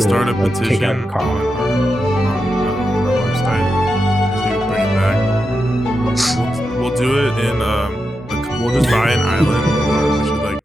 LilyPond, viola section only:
\new Staff \with { instrumentName = "Viola section" } { \time 3/4 \key d \mixolydian \tempo 4 = 154 << { g2~ g8 r8 | a'4 d''2 | a'4 b'4 b'4 | \key d \major a'8 a'2~ a'8 |
b'2 g'4 | fis'4 e'4 fis'4 | a'2~ a'8 r8 | r4 fis'4 a'4 |
b'4 a'4 d''4 | } \\ { r2. | a4 b4 c'4 | d'4 b4 a4 | cis'4 b8 a4.~ |
a4 cis'4 b4~ | b2 d'8 d'8 | a2~ a8 r8 | r2. |
r2. | } >> }